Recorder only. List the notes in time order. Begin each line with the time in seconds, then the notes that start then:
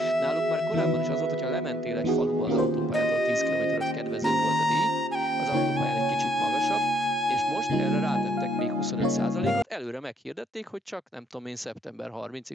Already playing: E5
2.94 D#5
3.81 G5
4.24 A#5
5.11 G5 G#5
5.77 G#5
9.46 F5